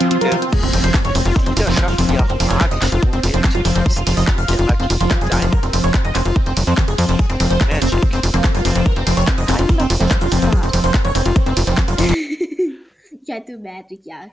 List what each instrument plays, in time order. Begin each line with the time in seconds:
Already playing: swell
0.00 acid bass F3, supersaw synth C4, closed hi-hat
0.11 acid bass F3, supersaw synth C4, closed hi-hat
0.21 acid bass F#3, supersaw synth A#4, closed hi-hat
0.32 acid bass F3, supersaw synth C4, closed hi-hat
0.42 supersaw synth C4, closed hi-hat
0.53 acid bass F#3, supersaw synth G#4, kick, closed hi-hat, crash, impact
0.63 analog synth bass F1, supersaw synth C4, synth arpeggio sound C4, closed hi-hat
0.73 analog synth bass F1, acid bass F3, synth arpeggio sound C4, supersaw synth C4, open hi-hat, ride
0.84 analog synth bass F1, acid bass F3, supersaw synth C5, closed hi-hat
0.94 supersaw synth C4, kick, clap, closed hi-hat
1.05 analog synth bass F1, supersaw synth C#5, closed hi-hat
1.15 analog synth bass F1, supersaw synth C4, open hi-hat, ride
1.25 analog synth bass F1, acid bass F4, closed hi-hat
1.36 acid bass D#3, supersaw synth C4, synth arpeggio sound D#4, kick, closed hi-hat
1.46 analog synth bass F1, acid bass C4, supersaw synth C4, synth arpeggio sound D#4, closed hi-hat
1.57 analog synth bass F1, acid bass F4, open hi-hat, ride
1.67 analog synth bass F1, acid bass F3, supersaw synth C4, closed hi-hat
1.78 supersaw synth C4, kick, clap, closed hi-hat
1.88 analog synth bass F1, acid bass F#3, supersaw synth F4, closed hi-hat
1.98 analog synth bass F1, acid bass F3, supersaw synth C4, open hi-hat, ride
2.09 analog synth bass F1, supersaw synth C4, closed hi-hat
2.19 acid bass F#3, supersaw synth A#4, kick, closed hi-hat
2.30 analog synth bass F1, supersaw synth C4, synth arpeggio sound C4, closed hi-hat
2.40 analog synth bass F1, acid bass F3, supersaw synth C4, open hi-hat, ride
2.50 analog synth bass F1, acid bass F3, supersaw synth C#5, closed hi-hat
2.61 supersaw synth C4, kick, clap, closed hi-hat
2.71 analog synth bass F1, supersaw synth D#5, closed hi-hat
2.82 analog synth bass F1, supersaw synth C4, clap, open hi-hat, ride
2.92 analog synth bass F1, acid bass F4, closed hi-hat
3.03 acid bass D#3, supersaw synth C4, kick, closed hi-hat
3.13 analog synth bass F1, supersaw synth C4, acid bass C4, closed hi-hat
3.23 analog synth bass F1, acid bass F4, open hi-hat, ride
3.34 analog synth bass F1, acid bass F3, supersaw synth C4, closed hi-hat
3.44 supersaw synth C4, kick, clap, closed hi-hat
3.55 analog synth bass F1, acid bass F#3, supersaw synth F4, closed hi-hat
3.65 analog synth bass F1, acid bass F3, supersaw synth C4, open hi-hat, ride
3.75 analog synth bass F1, supersaw synth C4, closed hi-hat
3.86 acid bass F#3, supersaw synth C5, kick, closed hi-hat
3.96 analog synth bass F1, supersaw synth F4, closed hi-hat
4.07 analog synth bass F1, acid bass F3, supersaw synth F4, open hi-hat, ride
4.17 analog synth bass F1, acid bass F3, supersaw synth D#5, closed hi-hat
4.28 supersaw synth F4, kick, clap, closed hi-hat
4.38 analog synth bass F1, supersaw synth F5, closed hi-hat
4.48 analog synth bass F1, supersaw synth F4, open hi-hat, ride
4.59 analog synth bass F1, acid bass F4, closed hi-hat
4.69 acid bass D#3, supersaw synth F4, kick, closed hi-hat
4.80 analog synth bass F1, acid bass C4, supersaw synth F4, closed hi-hat
4.90 analog synth bass F1, acid bass F4, open hi-hat, ride
5.00 analog synth bass F1, acid bass F3, supersaw synth F4, closed hi-hat
5.11 acid bass F3, supersaw synth F4, kick, clap, closed hi-hat
5.21 analog synth bass F1, acid bass F#3, supersaw synth G#4, closed hi-hat
5.32 analog synth bass F1, acid bass F3, supersaw synth F4, open hi-hat, ride
5.42 analog synth bass F1, supersaw synth F4, closed hi-hat
5.53 acid bass F#3, supersaw synth A#4, kick, closed hi-hat
5.63 analog synth bass F1, supersaw synth C4, closed hi-hat
5.73 analog synth bass F1, acid bass F3, supersaw synth C4, open hi-hat, ride
5.84 analog synth bass F1, acid bass F3, supersaw synth C#5, closed hi-hat
5.94 supersaw synth C4, kick, clap, closed hi-hat
6.05 analog synth bass F1, supersaw synth D#5, closed hi-hat
6.15 analog synth bass F1, supersaw synth C4, clap, open hi-hat, ride
6.25 analog synth bass F1, acid bass F4, closed hi-hat
6.36 acid bass D#3, supersaw synth C4, kick, closed hi-hat
6.46 analog synth bass F1, supersaw synth C4, acid bass C4, closed hi-hat
6.57 analog synth bass F1, acid bass F#3, open hi-hat, ride
6.67 analog synth bass F2, acid bass F3, supersaw synth C4, closed hi-hat
6.77 acid bass D#3, supersaw synth C4, kick, clap, closed hi-hat
6.88 analog synth bass F1, supersaw synth G#4, closed hi-hat
6.98 analog synth bass F2, acid bass F3, supersaw synth C4, open hi-hat, ride
7.09 analog synth bass F1, supersaw synth C4, closed hi-hat
7.19 acid bass F#3, supersaw synth G#4, kick, closed hi-hat
7.30 analog synth bass F1, synth arpeggio sound C4, supersaw synth C4, closed hi-hat
7.40 analog synth bass F1, acid bass F3, synth arpeggio sound C4, supersaw synth C4, open hi-hat, ride
7.50 analog synth bass F1, acid bass F3, supersaw synth C5, closed hi-hat
7.61 supersaw synth C4, kick, clap, closed hi-hat
7.71 analog synth bass F1, acid bass F3, supersaw synth C#5, closed hi-hat
7.82 analog synth bass F1, supersaw synth C4, open hi-hat, ride
7.92 analog synth bass F1, acid bass F4, closed hi-hat
8.02 acid bass D#3, supersaw synth C4, kick, closed hi-hat
8.13 analog synth bass F1, supersaw synth C4, acid bass C4, closed hi-hat
8.23 analog synth bass F1, acid bass F4, open hi-hat, ride
8.34 analog synth bass F1, acid bass F3, synth arpeggio sound A#3, supersaw synth C4, closed hi-hat
8.44 supersaw synth C4, kick, clap, closed hi-hat
8.55 analog synth bass F1, acid bass F#3, synth arpeggio sound A#3, supersaw synth F4, closed hi-hat
8.65 analog synth bass F1, acid bass F3, supersaw synth C4, open hi-hat, ride
8.75 analog synth bass F1, supersaw synth C4, closed hi-hat
8.86 acid bass F#3, supersaw synth A#4, kick, closed hi-hat
8.96 analog synth bass F1, supersaw synth C4, closed hi-hat
9.07 analog synth bass F1, acid bass F3, supersaw synth C4, synth arpeggio sound C4, open hi-hat, ride
9.17 analog synth bass F1, acid bass F3, synth arpeggio sound C4, supersaw synth C#5, closed hi-hat
9.28 supersaw synth C4, kick, clap, closed hi-hat
9.38 analog synth bass F1, acid bass F3, supersaw synth D#5, closed hi-hat
9.48 analog synth bass F1, supersaw synth C4, clap, open hi-hat, ride
9.59 analog synth bass F1, acid bass F4, closed hi-hat
9.69 acid bass D#3, supersaw synth C4, kick, closed hi-hat
9.80 analog synth bass F1, supersaw synth C4, acid bass C4, closed hi-hat
9.90 analog synth bass F1, acid bass F4, open hi-hat, ride
10.00 analog synth bass F1, acid bass F3, supersaw synth C4, closed hi-hat
10.11 kick, clap, closed hi-hat
10.21 analog synth bass F1, acid bass F#3, supersaw synth F4, closed hi-hat
10.32 analog synth bass F1, acid bass F3, supersaw synth C4, open hi-hat, ride
10.42 analog synth bass F1, supersaw synth C4, closed hi-hat
10.53 acid bass F#3, supersaw synth G#4, kick, closed hi-hat
10.63 analog synth bass F1, supersaw synth C4, closed hi-hat
10.73 analog synth bass F1, acid bass F3, supersaw synth C4, open hi-hat, ride
10.84 analog synth bass F1, acid bass F3, supersaw synth C5, closed hi-hat
10.94 supersaw synth C4, kick, clap, closed hi-hat
11.05 analog synth bass F1, acid bass F3, supersaw synth C#5, closed hi-hat
11.15 analog synth bass F1, supersaw synth C4, open hi-hat, ride
11.25 analog synth bass F1, acid bass F4, closed hi-hat
11.36 acid bass D#3, supersaw synth C4, kick, closed hi-hat
11.46 analog synth bass F1, acid bass C4, supersaw synth C4, closed hi-hat
11.57 analog synth bass F1, acid bass F4, open hi-hat, ride
11.67 analog synth bass F1, acid bass F3, supersaw synth C4, closed hi-hat
11.78 supersaw synth C4, kick, clap, closed hi-hat
11.88 analog synth bass F1, acid bass F#3, supersaw synth F4, closed hi-hat
11.98 analog synth bass F1, acid bass F3, supersaw synth C4, open hi-hat, ride
12.09 analog synth bass F1, supersaw synth C4, closed hi-hat